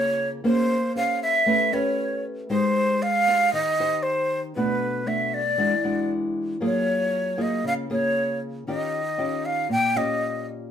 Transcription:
Already playing: C#3 A#3 F4 G#4 C#5
0.44 A#3 C#4 G#4 C5
0.96 C#4 G#4 C5 F5
1.23 E5
1.46 A3 C#4 G4 B4
1.72 C#4 G4 B4 C#5
2.50 G#3 D#4 G4 C5
3.02 F5
3.27 D#4 G4 C5
3.53 D#3 D#5
3.80 D#4 G4 C5
4.03 C5
4.55 B2 A3 D4 F#4 B4
5.06 A3 D4 F#4 E5
5.34 D5
5.58 E3 G#3 D4 F#4
5.84 G#3 D4 F#4
6.61 F#3 A#3 F4 G#4
6.65 C#5
7.37 A#3 F4 G#4
7.41 D#5
7.64 C#3 F5
7.90 A#3 F4 G#4 C#5
8.67 D#3 C#4 F4 G4 D#5
9.18 C#4 F4 G4
9.45 F5
9.69 A#2 G5
9.95 C#4 F4 G4 D#5

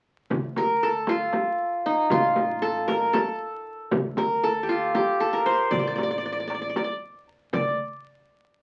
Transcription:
0.30 D2, frame drum, darbuka dum
0.56 A#4, darbuka tek, frame drum
0.83 A4
1.07 F4, darbuka tek, frame drum
1.33 darbuka tek, frame drum
1.86 D#4
2.10 A1 F4, frame drum, darbuka dum
2.36 darbuka tek, frame drum
2.62 A4, darbuka ka
2.88 A#4, darbuka tek, frame drum
3.13 A4, darbuka tek, frame drum
3.91 D2, frame drum, darbuka dum
4.17 A#4, darbuka tek, frame drum
4.43 A4
4.63 G4
4.69 F4
4.95 G4, darbuka tek, frame drum
5.20 A4
5.33 A#4
5.46 C5
5.71 A1 D5, frame drum, darbuka dum
5.79 D5
5.86 D5, darbuka ka
5.95 D5, darbuka tek, frame drum
6.03 D5
6.11 D5
6.18 D5
6.25 D5, darbuka ka
6.32 D5
6.40 D5
6.47 D5, darbuka tek
6.54 D5
6.61 D5
6.69 D5
6.76 D5, darbuka tek, frame drum
6.84 D5
7.02 darbuka ka
7.28 darbuka ka
7.53 D2 D5, frame drum, darbuka dum

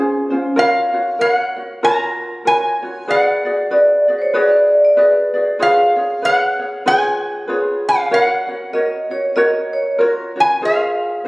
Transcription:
Already playing: C#4 F4 G#4 C5
0.30 C#4 F4 C5
0.56 F4 F#4 A#4 C#5 F5
0.93 F4 F#4 C#5
1.19 F#4 A#4 C#5 F5
1.32 F#5
1.56 F#4 C#5
1.83 F4 F#4 A#4 C#5 A#5
2.45 F4 F#4 A#4 C#5 G#5
2.82 F4 F#4 C#5
3.08 F#4 G#4 B4 D5 F#5
3.45 F#4 G#4 D5
3.71 F#4 G#4 B4 D5
4.08 F#4 G#4 D5
4.19 C5 C#5
4.34 F#4 G#4 B4 D5
4.50 F5
4.85 D5
4.97 F#4 G#4 B4 D5
5.34 F#4 G#4 D5
5.59 F4 G#4 B4 C#5 F5
5.96 F4 G#4 C#5
6.22 G#4 B4 C#5 F#5
6.59 G#4 C#5
6.86 F4 G#4 B4 C#5 G#5
7.48 F4 G#4 B4 C#5
7.89 F5
8.11 F#4 A#4 C#5 F#5
8.48 F#4 C#5
8.73 F#4 A#4 C#5 D#5
9.10 F#4 C#5
9.36 F#4 A#4 C#5 D#5
9.73 C#5
9.98 F4 F#4 A#4 C#5
10.36 F4 F#4 C#5
10.40 G#5
10.62 F4 G#4 C5 C#5 F5

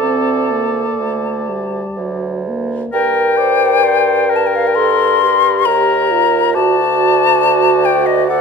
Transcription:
Already playing: A4 D5 A5
0.00 D2 C4
0.51 A#3
0.99 D2 A3
1.49 G3
1.97 D2 F#3
2.48 A#3
2.93 G2 A#4 G5
3.37 C5 D5
3.84 C5 D5
4.29 A#4
4.36 A5
4.47 G5
4.56 F5
4.67 G5
4.75 A4 C6
5.22 G4
5.65 D#2 G4 A#4 A#5
6.11 F4
6.54 D2 F#4 D5 A5
7.43 F#4
7.85 G5
8.06 D#5
8.28 A4 D5 F#5

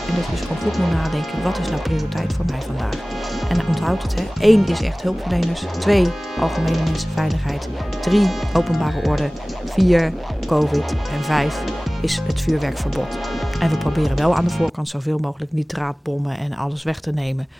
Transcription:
Already playing: A#3 C#4 F4 G#4, downlifter
0.12 D#1
0.30 A#3 C#4 F4 G#4, kick
0.43 snare, closed hi-hat
0.61 D#2, closed hi-hat
0.74 tambourine
0.92 kick
1.05 C5, closed hi-hat
1.24 closed hi-hat
1.36 G#1
1.55 C5, closed hi-hat
1.67 C5, snare, closed hi-hat
1.77 closed hi-hat
1.86 G#1 A#3 C#4 F4 A#4, kick
1.99 tambourine
2.17 C5, closed hi-hat
2.28 G1, kick, closed hi-hat
2.49 A#1, closed hi-hat
2.61 snare
2.80 A#3 C#4 F4 G#4, kick
2.93 D#1, snare, closed hi-hat
3.11 closed hi-hat
3.24 G#4, tambourine
3.26 tambourine
3.29 tambourine
3.32 tambourine
3.35 tambourine
3.37 tambourine
3.40 G#4, kick, tambourine
3.55 G#1 G#4, closed hi-hat
3.74 G#4, closed hi-hat
3.86 G#1 A#3 C#4 F4 G#4, kick
4.05 kick, closed hi-hat
4.18 snare, closed hi-hat
4.36 G#1, closed hi-hat
4.49 A#3 C#4 F4 A#4
4.67 D#2 A#3 C#4 F4 G#4, closed hi-hat
4.80 F1, kick, closed hi-hat
4.99 closed hi-hat
5.12 F1
5.30 C4 D#4 G4 G#4, kick
5.43 snare, closed hi-hat
5.61 F2, closed hi-hat
5.63 closed hi-hat
5.70 closed hi-hat
5.74 closed hi-hat, tambourine
5.80 closed hi-hat
5.84 closed hi-hat
5.93 kick
6.05 C5, closed hi-hat
6.24 closed hi-hat
6.37 A#1
6.55 C5, closed hi-hat
6.68 C5, snare, closed hi-hat
6.74 snare
6.78 snare
6.86 G#1 C4 D#4 G4 G#4, kick, snare, closed hi-hat
6.89 snare
6.95 snare
6.99 tambourine
7.18 C5, closed hi-hat
7.28 G1, kick, closed hi-hat
7.49 C2, closed hi-hat
7.62 snare
7.80 C4 D#4 G4 G#4 D#5, kick
7.92 F1 D#5, snare, closed hi-hat
8.12 closed hi-hat
8.24 tambourine
8.43 kick
8.55 A#1 F5, closed hi-hat
8.74 F5, closed hi-hat
8.86 F2, kick
9.05 C4 D#4 G4 G#4, kick, closed hi-hat
9.18 D#1, snare, closed hi-hat
9.36 closed hi-hat
9.49 tambourine
9.68 closed hi-hat
9.80 D#1, kick, closed hi-hat
9.99 closed hi-hat
10.11 D#1
10.30 A#3 C#4 F4 G#4, kick
10.43 snare, closed hi-hat
10.61 D#2, closed hi-hat
10.74 tambourine
10.93 kick
11.05 C5, closed hi-hat
11.24 closed hi-hat
11.37 G#1
11.55 C5, closed hi-hat
11.67 C5, snare, closed hi-hat
11.86 G#1 A#3 C#4 F4 A#4, kick, closed hi-hat
12.08 tambourine
12.18 C5, closed hi-hat
12.28 G1, kick, closed hi-hat
12.49 A#1, closed hi-hat
12.62 snare
12.80 A#3 C#4 F4 G#4, kick
12.93 D#1, snare, closed hi-hat
13.11 closed hi-hat
13.23 G#4, tambourine
13.42 G#4, kick
13.55 G#1 G#4, closed hi-hat
13.73 G#4, closed hi-hat
13.86 G#1 A#3 C#4 F4 G#4, kick
14.05 kick, closed hi-hat
14.18 snare, closed hi-hat
14.36 G#1, closed hi-hat
14.49 A#3 C#4 F4 A#4, tambourine

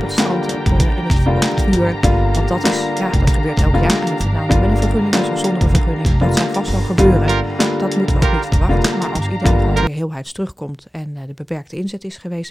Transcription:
Already playing: D3 G3 A#3 D4 F4 G4 G5 A#5
0.18 D3 G3 A#3 F4, snare, clap, closed hi-hat
0.49 closed hi-hat
0.66 F1, kick, closed hi-hat
0.80 kick, closed hi-hat
1.10 F1, kick, snare, closed hi-hat
1.26 D3 G3 A#3 F4
1.42 snare, clap, closed hi-hat
1.58 kick, closed hi-hat
1.73 G1, closed hi-hat
2.03 G1 D3 G3 A#3 D4 F4 F5, kick, closed hi-hat
2.35 closed hi-hat
2.64 D3 G3 A#3 F4, snare, clap, closed hi-hat
2.97 closed hi-hat
3.14 F1, kick, closed hi-hat
3.27 kick, closed hi-hat
3.57 F1, kick, closed hi-hat
3.74 D3 G3 A#3 F4
3.90 snare, clap, closed hi-hat
4.07 closed hi-hat
4.20 G1, closed hi-hat
4.49 G1 D3 G3 A#3 F4, kick, closed hi-hat
4.82 closed hi-hat
5.13 D3 G3 A#3 F4, snare, clap, closed hi-hat
5.44 closed hi-hat
5.61 F1, kick, closed hi-hat
5.75 kick, closed hi-hat
6.05 F1, kick, snare, closed hi-hat
6.21 D3 G3 A#3 F4
6.37 snare, clap, closed hi-hat
6.54 closed hi-hat
6.68 G1, open hi-hat
6.97 G1 D3 G3 A#3 D4 F4 G4 F5 A#5, kick, closed hi-hat
7.28 F4 G4 A#4, closed hi-hat
7.59 D3 G3 A#3 F4, snare, clap, closed hi-hat
7.92 closed hi-hat
8.08 F1, kick, closed hi-hat
8.22 F4 G4 A#4, kick, closed hi-hat
8.52 F1, kick, closed hi-hat
8.69 D3 G3 A#3 F4
8.84 snare, clap, closed hi-hat
9.02 closed hi-hat
9.15 G1, closed hi-hat
9.44 G1 D3 G3 A#3 F4, kick, closed hi-hat
9.76 F4 G4 A#4, closed hi-hat

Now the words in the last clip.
het strand, op, uh, in het, op het vuur. Want dat is, ja, dat gebeurt elk jaar. En of het nou nu met een vergunning is of zonder een vergunning, dat zal vast wel gebeuren. Dat moeten we ook niet verwachten. Maar als iedereen gewoon weer heel huids terugkomt en uh, de beperkte inzet is geweest,